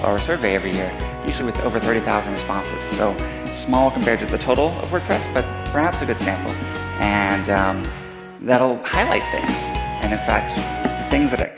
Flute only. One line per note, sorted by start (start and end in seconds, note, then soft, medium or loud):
0.73 1.02 G#4 medium
1.00 2.11 F#4 medium
2.10 2.39 G#4 medium
2.37 3.47 B4 medium
5.12 5.41 G#4 medium
5.39 6.20 F#4 loud
6.21 6.46 F#4 medium
6.48 8.35 A#4 loud
8.93 9.23 B5 loud
9.21 9.50 A#5 medium
9.49 10.02 G#5 loud
10.03 10.32 F#5 loud
10.30 10.58 G#5 medium
10.57 11.11 F#5 loud
11.12 11.43 F#5 loud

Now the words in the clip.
or a survey every year, usually with over 30,000 responses. So small compared to the total of WordPress, but perhaps a good sample. And um, that'll highlight things. And in fact, the things that